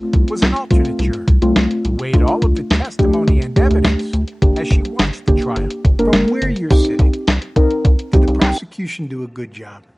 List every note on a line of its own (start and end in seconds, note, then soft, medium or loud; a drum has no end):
0.00 0.48 A3 medium
0.00 0.48 C4 medium
0.00 0.48 F4 medium
0.13 0.25 C2 loud
0.13 kick medium
0.13 closed hi-hat medium
0.28 closed hi-hat soft
0.42 0.53 C2 loud
0.42 snare loud
0.42 closed hi-hat medium
0.56 closed hi-hat soft
0.70 0.82 C2 medium
0.70 1.06 A3 medium
0.70 1.06 C4 medium
0.70 1.06 F4 medium
0.70 kick medium
0.70 closed hi-hat medium
0.85 closed hi-hat soft
0.99 1.10 C2 loud
0.99 closed hi-hat medium
1.13 closed hi-hat medium
1.28 1.39 C2 medium
1.28 kick loud
1.28 closed hi-hat medium
1.42 1.53 C2 loud
1.42 1.78 A3 medium
1.42 1.78 C4 medium
1.42 1.78 F4 medium
1.42 closed hi-hat soft
1.56 1.67 C2 loud
1.56 snare loud
1.56 closed hi-hat medium
1.71 closed hi-hat soft
1.85 1.96 C2 medium
1.85 closed hi-hat medium
1.99 closed hi-hat soft
2.13 2.25 D2 loud
2.13 2.56 A3 medium
2.13 2.56 D4 medium
2.13 2.56 F4 medium
2.13 kick loud
2.13 closed hi-hat medium
2.28 closed hi-hat medium
2.42 2.53 D2 medium
2.42 kick medium
2.42 closed hi-hat medium
2.56 closed hi-hat soft
2.70 2.82 D2 medium
2.70 snare loud
2.70 closed hi-hat medium
2.85 closed hi-hat soft
2.99 3.10 D2 loud
2.99 3.28 A3 medium
2.99 3.28 D4 medium
2.99 3.28 G4 medium
2.99 kick medium
2.99 closed hi-hat medium
3.13 closed hi-hat soft
3.28 3.39 D2 loud
3.28 kick loud
3.28 closed hi-hat medium
3.42 closed hi-hat medium
3.56 3.67 D2 medium
3.56 3.99 A3 medium
3.56 3.99 D4 medium
3.56 3.99 G4 medium
3.56 kick loud
3.56 closed hi-hat medium
3.71 3.82 D2 loud
3.71 closed hi-hat soft
3.85 3.96 D2 loud
3.85 snare loud
3.85 closed hi-hat medium
3.99 closed hi-hat soft
4.13 4.25 D2 medium
4.13 closed hi-hat medium
4.28 closed hi-hat soft
4.42 4.53 G1 loud
4.42 4.85 A#3 medium
4.42 4.85 D4 medium
4.42 4.85 G4 medium
4.42 kick loud
4.42 closed hi-hat medium
4.56 closed hi-hat medium
4.70 4.82 G1 loud
4.70 kick medium
4.70 closed hi-hat medium
4.85 closed hi-hat soft
4.99 5.10 G1 loud
4.99 snare loud
4.99 closed hi-hat medium
5.13 closed hi-hat soft
5.28 5.39 G1 loud
5.28 5.64 A#3 medium
5.28 5.64 D4 medium
5.28 5.64 G4 medium
5.28 kick medium
5.28 closed hi-hat medium
5.42 closed hi-hat soft
5.56 5.67 G1 loud
5.56 closed hi-hat medium
5.71 closed hi-hat medium
5.85 5.96 G1 medium
5.85 kick medium
5.85 closed hi-hat medium
5.99 6.10 G1 medium
5.99 6.35 A#3 medium
5.99 6.35 D4 medium
5.99 6.35 A#4 medium
5.99 closed hi-hat medium
6.13 6.25 G1 medium
6.13 snare loud
6.13 closed hi-hat medium
6.28 closed hi-hat soft
6.42 6.53 G1 loud
6.42 closed hi-hat medium
6.56 closed hi-hat soft
6.71 6.82 C2 loud
6.71 7.14 C4 medium
6.71 7.14 D#4 medium
6.71 7.14 G4 medium
6.71 kick loud
6.71 closed hi-hat medium
6.85 closed hi-hat medium
6.99 7.10 C2 loud
6.99 kick medium
6.99 closed hi-hat medium
7.14 closed hi-hat soft
7.27 7.39 C2 loud
7.27 snare loud
7.27 closed hi-hat medium
7.42 closed hi-hat soft
7.56 7.67 C2 loud
7.56 7.85 C4 medium
7.56 7.85 D#4 medium
7.56 7.85 A#4 medium
7.56 kick medium
7.56 closed hi-hat medium
7.71 closed hi-hat soft
7.85 7.96 C2 loud
7.85 kick medium
7.85 closed hi-hat medium
7.99 closed hi-hat medium
8.13 8.25 C2 loud
8.13 8.56 C4 medium
8.13 8.56 D#4 medium
8.13 8.56 G4 medium
8.13 kick loud
8.13 closed hi-hat medium
8.28 8.39 C2 medium
8.28 closed hi-hat soft
8.42 8.53 C2 loud
8.42 8.58 G5 medium
8.42 snare loud
8.42 closed hi-hat medium